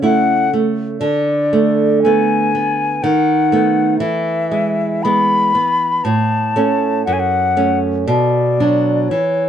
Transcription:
Already playing: C#3 C#4
0.02 A3 E4 F#5
0.53 A3
1.00 D3 D5
1.53 A3
2.03 A3 B3 G#5
2.55 B3
3.03 D#3 F#5
3.52 A3 B3
3.99 E3 E5
4.51 G#3
5.03 G#3 B3 B5
5.55 B3
6.04 A2 A5
6.56 A3 C#4
7.06 F#2 F#5
7.13 G#5
7.20 F#5
7.57 A3 C#4
8.06 B2 D5
8.60 F#3 D4
9.09 E3 C#5

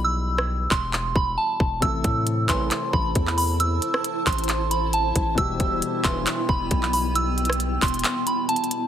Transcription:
Already playing: B1 B2 E3 G3 E4 G4
0.04 E6
0.38 cross-stick
0.71 E1 C6, kick, clap
0.93 clap
1.16 E1 B5, kick
1.38 A5
1.60 E1, kick
1.80 A1 C3 E3 A3 E4 C5 A5 E6, kick, closed hi-hat
1.85 A4
2.04 A2, kick, closed hi-hat
2.27 closed hi-hat
2.49 A1 C2 A2 E3 C6, kick, clap, closed hi-hat
2.71 clap, closed hi-hat
2.93 A1 B5, kick
3.15 E2, kick, closed hi-hat
3.27 clap
3.37 B5, open hi-hat
3.60 E6, closed hi-hat
3.82 closed hi-hat
3.94 cross-stick
4.04 closed hi-hat
4.26 A1 C6, kick, clap, closed hi-hat
4.33 closed hi-hat
4.38 closed hi-hat
4.44 closed hi-hat
4.49 clap, closed hi-hat
4.71 B5, closed hi-hat
4.93 A5, closed hi-hat
5.16 A1, kick, closed hi-hat
5.35 E1 B2 E3 G3 B3 E4 G5 E6, kick, closed hi-hat
5.40 G4
5.60 E1, kick, closed hi-hat
5.82 closed hi-hat
6.04 E1 B1 G2 E3 C6, kick, clap, closed hi-hat
6.27 clap, closed hi-hat
6.49 E1 B5, kick
6.71 B1, kick, closed hi-hat
6.83 clap
6.93 B5, open hi-hat
7.16 E6, closed hi-hat
7.38 closed hi-hat
7.45 closed hi-hat
7.50 cross-stick, closed hi-hat
7.60 closed hi-hat
7.82 E1 C6, kick, clap, closed hi-hat, open hi-hat
7.88 closed hi-hat
7.94 closed hi-hat
7.99 closed hi-hat
8.04 clap, closed hi-hat
8.27 B5, closed hi-hat
8.49 A5, closed hi-hat
8.56 closed hi-hat
8.64 closed hi-hat
8.71 closed hi-hat

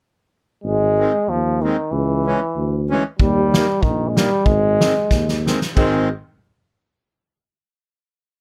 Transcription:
0.64 G#1 G#3
0.99 D#3 G#3 C4
1.28 D#2 F3
1.62 D#3 G#3 C4
1.91 C#2 E3
2.26 E3 G#3 C#4
2.56 D2
2.90 E3 G#3 C#4
3.19 D#2 G3, kick
3.53 D#3 G3 A#3, snare
3.82 A#1 D#3, kick
4.08 G#3
4.16 D#3 G3 A#3, snare
4.45 G#1 G#3, kick
4.80 D#3 G#3 C4, snare
5.11 D#2, kick, snare
5.29 snare
5.46 D#3 G#3 C4, snare
5.62 snare
5.75 G#1 D#3 G#3 C4, kick, crash

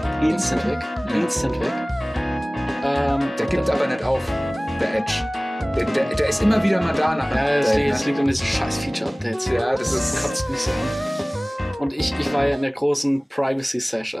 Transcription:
0.02 C#2 E3 G#3 B3 D#4 F4 C#5 F5, kick, closed hi-hat
0.08 F3
0.30 muted clean electric guitar stroke, closed hi-hat
0.42 B1 B3 D#4 F4 C#5 F5, snare
0.56 D#2 B3 D#4 F4 C#5, snare, closed hi-hat
0.70 muted clean electric guitar stroke
0.82 B3 D#4 F4 C#5, snare, closed hi-hat
0.96 D#5, muted clean electric guitar stroke, kick, snare
1.07 B3 D#4 F4 B4 C#5, closed hi-hat
1.34 C#2 F3 G#3 B3 D#4, muted clean electric guitar stroke, kick, closed hi-hat
1.47 muted clean electric guitar stroke, kick, snare
1.61 B3 D#4 F4 C#5 F5, snare, closed hi-hat
1.86 B1, muted clean electric guitar stroke, kick, open hi-hat
2.01 C2 B3 D#4 F4 C#5
2.14 C#2 F3 G#3 B3 D#4 F4 C#5 G#5, kick, closed hi-hat
2.42 closed hi-hat
2.54 B1 B3 D#4 F4 C#5 G#5, snare
2.67 B3 D#4 F4 C#5, snare, closed hi-hat
2.81 muted clean electric guitar stroke, muted fingered electric bass stroke
2.93 D#2 B3 D#4 F4 C#5, closed hi-hat
3.07 F5, muted clean electric guitar stroke, kick, snare
3.13 D#5 F5
3.20 B3 D#4 F4 C#5, closed hi-hat
3.25 C#5
3.47 C#2 F3 G#3 B3 D#4, muted clean electric guitar stroke, kick, closed hi-hat
3.60 muted clean electric guitar stroke, snare
3.74 B3 D#4 F4 C#5, snare, closed hi-hat
4.01 B1, muted clean electric guitar stroke, open hi-hat
4.15 F1 B3 D#4 F4 C#5
4.27 F#1 E3 G#3 A#3 C#4 E4 G#4 C#5 E5, kick, closed hi-hat
4.54 G#5, muted clean electric guitar stroke, closed hi-hat
4.67 E1 A#3 E4 G#4 C#5, snare
4.79 A#3 E4 G#4 C#5, snare, closed hi-hat
4.94 muted clean electric guitar stroke, muted fingered electric bass stroke
5.07 G#1 A#3 E4 G#4 C#5 F#5, snare, closed hi-hat
5.20 muted clean electric guitar stroke, kick, snare
5.34 A#3 E4 G#4 C#5 F#5, closed hi-hat
5.59 F#1 E3 G#3 A#3 C#4 E5, muted clean electric guitar stroke, kick, closed hi-hat
5.74 muted clean electric guitar stroke, kick, snare
5.86 A#3 E4 G#4 C#5 D#5, snare, closed hi-hat
6.13 E1, muted clean electric guitar stroke, kick, open hi-hat
6.26 F1 A#3 E4 G#4 C#5
6.39 F#1 E3 G#3 A#3 C#4 E4 G#4 C#5 E5, kick, closed hi-hat
6.67 muted clean electric guitar stroke, closed hi-hat
6.81 E1 A#3 E4 G#4 C#5, snare
6.94 A#3 E4 G#4 C#5 D#5, snare, closed hi-hat
7.07 muted fingered electric bass stroke, muted clean electric guitar stroke
7.21 G#1 A#3 E4 G#4 C#5 F#5, open hi-hat
7.33 G#5, muted clean electric guitar stroke, kick, snare
7.47 A#3 E4 G#4 C#5, closed hi-hat
7.72 F#1 E3 G#3 A#3 C#4, muted clean electric guitar stroke, kick, closed hi-hat
7.87 muted clean electric guitar stroke, snare
8.00 A#3 E4 G#4 C#5, snare
8.26 E1, muted clean electric guitar stroke, mid tom
8.39 G1 A#3 E4 G#4 C#5, floor tom
8.52 G#1 D#3 F#3 A#3 C4 D#4 F#4 C5, kick, crash
8.79 closed hi-hat
8.93 muted clean electric guitar stroke, snare
9.06 muted fingered electric bass stroke, muted clean electric guitar stroke, snare, closed hi-hat
9.19 G#2, muted clean electric guitar stroke
9.32 F#4, snare, closed hi-hat
9.46 F#2 A#3 D#4 F#4 C5, kick, snare
9.59 G#4, muted clean electric guitar stroke, closed hi-hat
9.73 C5, muted clean electric guitar stroke, muted fingered electric bass stroke
9.86 D#2 D#3 F#3 A#3 C4, kick, closed hi-hat
9.94 D5
9.99 A#3 D#4 F#4 C5, kick, snare
10.13 B1 A#3 D#4 F#4 C5, snare, closed hi-hat
10.29 C5
10.39 G1, muted clean electric guitar stroke, kick, open hi-hat
10.47 B4
10.53 A#3 D#4 F#4 C5
10.64 G#1 D#3 F#3 A#3 C4 D#4 F#4 C5, kick, closed hi-hat
10.68 C5
10.82 D5
10.92 closed hi-hat
10.99 D#5
11.06 muted clean electric guitar stroke, snare
11.18 D5, muted clean electric guitar stroke, muted fingered electric bass stroke, snare, closed hi-hat
11.33 G#2 C5, muted clean electric guitar stroke
11.46 open hi-hat
11.58 F#2 A#3 D#4 F#4 C5, kick, snare
11.73 closed hi-hat
11.86 muted fingered electric bass stroke, muted clean electric guitar stroke
11.98 D#2 D#3 F#3 A#3 C4, kick, closed hi-hat
12.12 A#3 D#4 F#4 C5, snare
12.25 A#3 D#4 F#4 A#4 C5, muted fingered electric bass stroke, snare, closed hi-hat
12.39 B1
12.51 D#5, muted clean electric guitar stroke, open hi-hat

